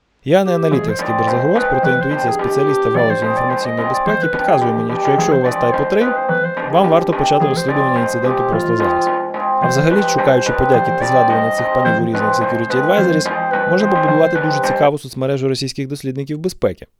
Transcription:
0.45 clarinet G4
0.71 fm bass F1, clarinet G#4, darbuka dum
0.87 clarinet C5, darbuka tek
0.98 hammered dulcimer G#3 C4 F4 G#4, darbuka tek
1.02 clarinet D5
1.27 fm bass F1, clarinet C5, darbuka tek
1.42 darbuka tek
1.53 hammered dulcimer G#3 C4 F4 G#4, darbuka tek
1.57 clarinet B4
1.71 clarinet C5, darbuka tek
1.83 fm bass G1, clarinet B4, darbuka dum
1.99 clarinet C5, darbuka tek
2.09 hammered dulcimer G3 B3 D4 G4, darbuka tek
2.29 clarinet G#4
2.39 fm bass D2, clarinet G4, darbuka tek
2.55 darbuka tek
2.65 hammered dulcimer G3 B3 D4 G4
2.82 darbuka tek
2.94 fm bass F1, clarinet D5, darbuka dum
3.10 clarinet C5, darbuka tek
3.21 hammered dulcimer G#3 C4 F4 G#4, darbuka tek
3.37 clarinet D5
3.50 fm bass C2, clarinet C5, darbuka tek
3.65 clarinet D#5, darbuka tek
3.77 hammered dulcimer G#3 C4 F4 G#4, darbuka tek
3.94 clarinet D5, darbuka tek
4.06 fm bass G1, clarinet C5, darbuka dum
4.23 clarinet B4
4.32 hammered dulcimer G3 B3 D4 G4, darbuka tek
4.49 clarinet G#4, darbuka tek
4.61 fm bass D2, clarinet G4, darbuka tek
4.77 darbuka dum
4.88 hammered dulcimer G3 B3 D4 G4, clarinet G4, darbuka tek
5.05 darbuka tek
5.18 fm bass F1, clarinet G#4, darbuka dum
5.33 clarinet C5, darbuka tek
5.44 hammered dulcimer G#3 C4 F4 G#4, clarinet D5, darbuka tek
5.73 fm bass C2, clarinet C5, darbuka tek
5.90 darbuka tek
5.99 hammered dulcimer G#3 C4 F4 G#4, clarinet B4, darbuka tek
6.17 clarinet C5, darbuka tek
6.28 fm bass G1, clarinet B4, darbuka dum
6.44 clarinet C5, darbuka tek
6.56 hammered dulcimer G3 B3 D4 G4, darbuka tek
6.71 clarinet G#4
6.84 fm bass D2, clarinet G4, darbuka tek
7.01 darbuka tek
7.10 hammered dulcimer G3 B3 D4 G4, darbuka tek
7.28 darbuka tek
7.40 fm bass F1, clarinet G#4, darbuka dum
7.55 clarinet C5, darbuka tek
7.66 hammered dulcimer G#3 C4 F4 G#4, darbuka tek
7.70 clarinet D5
7.96 fm bass C2, clarinet C5, darbuka tek
8.12 darbuka tek
8.22 hammered dulcimer G#3 C4 F4 G#4, clarinet G4, darbuka tek
8.40 darbuka tek
8.52 fm bass F1, clarinet F4, darbuka dum
8.68 darbuka tek
8.78 hammered dulcimer G#3 C4 F4 G#4, darbuka tek
8.95 darbuka tek
9.07 fm bass C2, darbuka tek
9.22 darbuka tek
9.34 hammered dulcimer G#3 C4 F4 G#4, darbuka tek
9.50 darbuka tek
9.61 fm bass C2, clarinet C5, darbuka dum
9.79 darbuka tek
9.90 hammered dulcimer G3 C4 D#4 G4, clarinet B4, darbuka tek
10.17 fm bass G2, clarinet C5, darbuka tek
10.26 clarinet B4
10.32 clarinet C5
10.45 hammered dulcimer G3 C4 D#4 G4, clarinet B4, darbuka tek
10.74 fm bass C2, clarinet C5, darbuka dum
10.90 darbuka tek
11.01 hammered dulcimer G3 C4 D#4 G4, clarinet D5, darbuka tek
11.18 darbuka tek
11.29 fm bass G2, clarinet D#5, darbuka tek
11.57 hammered dulcimer G3 C4 D#4 G4, darbuka tek
11.85 fm bass F2, clarinet C5, darbuka dum
12.02 darbuka tek
12.12 hammered dulcimer G#3 C4 F4 G#4, clarinet B4, darbuka tek
12.30 darbuka tek
12.41 fm bass C2, clarinet C5, darbuka tek
12.68 hammered dulcimer G#3 C4 F4 G#4, clarinet B4, darbuka tek
12.97 fm bass F2, clarinet C5, darbuka dum
13.14 darbuka tek
13.24 hammered dulcimer G#3 C4 F4 G#4, clarinet C5, darbuka tek
13.41 darbuka tek
13.51 fm bass G2, clarinet B4, darbuka tek
13.69 darbuka dum
13.79 hammered dulcimer G#3 C4 F4 G#4, clarinet C5, darbuka tek
13.95 darbuka tek
14.07 fm bass C2, clarinet C5, darbuka dum
14.24 darbuka tek
14.35 hammered dulcimer G3 C4 D#4 G4, clarinet B4, darbuka tek
14.51 darbuka tek
14.63 fm bass G2, clarinet C5, darbuka tek

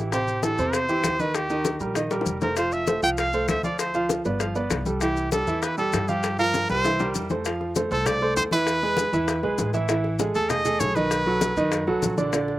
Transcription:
Already playing: upright bass A1, grand piano E3 E4
0.00 grand piano G4
0.12 grand piano C3 C4 C5, trumpet G4, high bongo, high conga, maracas
0.28 high conga, maracas
0.43 grand piano E3 E4 G4, trumpet A4, high bongo, high conga, maracas
0.58 upright bass E2, grand piano C3 C4 C5, high conga, maracas
0.73 trumpet C5, high bongo, high conga, maracas
0.89 grand piano E3 E4 G4, high conga, maracas
1.04 upright bass D#2, high bongo, low bongo, high conga, maracas
1.19 grand piano D#3 D#4 D#5, trumpet B4, high conga, maracas
1.34 trumpet G4, high bongo, high conga, maracas
1.50 grand piano D#3 D#4 D#5, high bongo, high conga, maracas
1.65 high bongo, high conga, maracas
1.80 upright bass A#1, grand piano G3 G4 A#4, high bongo, high conga, maracas
1.95 grand piano D#3 D#4 D#5, high bongo, high conga, maracas
2.11 grand piano G3 G4 A#4, high bongo, high conga, maracas
2.21 low bongo
2.26 upright bass F1, high conga, maracas
2.41 grand piano A3 A4 C5, trumpet A#4, low bongo, high conga, maracas
2.56 grand piano F3 F4 F5, trumpet C5, high bongo, high conga, maracas
2.72 trumpet E5, high conga, maracas
2.87 grand piano A3 A4 C5, high bongo, high conga, maracas
3.03 upright bass C2, grand piano F3 F4 F5, trumpet G5, high conga, maracas
3.18 trumpet F5, high bongo, high conga, maracas
3.33 grand piano A3 A4 C5, high conga, maracas
3.48 upright bass D2, trumpet E5, high bongo, low bongo, high conga, maracas
3.63 grand piano F3 F4 F5, trumpet D5, high conga, maracas
3.79 trumpet C5, high bongo, high conga, maracas
3.94 grand piano F3 F4 F5, high bongo, high conga, maracas
4.09 high bongo, high conga, maracas
4.25 upright bass G1, grand piano B3 B4 D5, high bongo, high conga, maracas
4.40 grand piano F3 F4 F5, high bongo, high conga, maracas
4.55 grand piano B3 B4 D5, high conga, maracas
4.70 upright bass C2, high bongo, low bongo, high conga, maracas
4.86 grand piano G3 G4 A4, high bongo, high conga, maracas
5.01 grand piano E3 E4 E5, trumpet G4, high bongo, high conga, maracas
5.17 high conga, maracas
5.32 grand piano G3 G4 A4, trumpet A4, high bongo, high conga, maracas
5.47 upright bass E2, grand piano E3 E4 E5, high conga, maracas
5.62 trumpet B4, high bongo, high conga, maracas
5.78 grand piano G3 G4 A4, trumpet A4, high conga, maracas
5.93 upright bass G2, high bongo, low bongo, high conga, maracas
6.08 grand piano F3 F4 F5, trumpet G4, high conga, maracas
6.23 high bongo, high conga, maracas
6.39 grand piano F3 F4 F5, trumpet A#4, high bongo, high conga, maracas
6.54 high bongo, high conga, maracas
6.69 upright bass C2, grand piano G3 G4 A#4, trumpet C5, high bongo, high conga, maracas
6.84 grand piano E3 E4 E5, high bongo, high conga, maracas
6.99 grand piano G3 G4 A#4, low bongo, high conga, maracas
7.15 upright bass F2, low bongo, high conga, maracas
7.30 grand piano A3 A4 C5, low bongo, high conga, maracas
7.45 grand piano F3 F4 F5, high bongo, high conga, maracas
7.61 high bongo, high conga
7.76 grand piano A3 A4 C5, high bongo, high conga, maracas
7.91 upright bass C2, grand piano A3 A4 C5, trumpet A4, high conga, maracas
8.06 trumpet D5, high bongo, high conga, low conga, maracas
8.21 grand piano A3 A4 C5, high bongo, high conga
8.36 upright bass E2, trumpet C5, high bongo, low bongo, high conga, maracas
8.51 grand piano E3 E4 E5, trumpet B4, high bongo, high conga, maracas
8.67 high bongo, high conga, maracas
8.82 grand piano G#3 G#4 B4, high bongo, high conga
8.97 high bongo, high conga, maracas
9.12 upright bass E2, grand piano E3 E4 E5, high conga, maracas
9.28 high bongo, high conga, maracas
9.43 upright bass B1, grand piano G#3 G#4 B4, high bongo, high conga
9.58 upright bass A1, high bongo, low bongo, high conga, maracas
9.73 grand piano E3 E4 E5, high bongo, high conga, maracas
9.89 grand piano E3 E4 E5, high bongo, high conga, maracas
10.04 high bongo, high conga
10.19 grand piano G#3 G#4 A4, high bongo, high conga, maracas
10.35 upright bass E2, grand piano A3 G#4 A4, trumpet A4, high conga, maracas
10.50 trumpet D#5, high bongo, high conga, low conga, maracas
10.65 grand piano A3 G#4 A4, high bongo, high conga, low conga, maracas
10.80 upright bass B1, trumpet C#5, high bongo, low bongo, high conga, maracas
10.95 grand piano D#3 D#4 D#5, trumpet B4, high bongo, high conga, maracas
11.11 high bongo, high conga, maracas
11.26 grand piano F#3 F#4 A4, high bongo, high conga
11.41 high bongo, high conga, maracas
11.57 upright bass F#2, grand piano D#3 D#4 D#5, high conga, maracas
11.72 high bongo, high conga, maracas
11.87 upright bass B1, grand piano F#3 F#4 A4, high bongo, high conga
12.02 upright bass A#1, high bongo, low bongo, high conga, maracas
12.17 grand piano D3 D4 D5, high bongo, high conga, maracas
12.33 grand piano D3 D4 D5, high bongo, high conga, maracas
12.48 high bongo, high conga

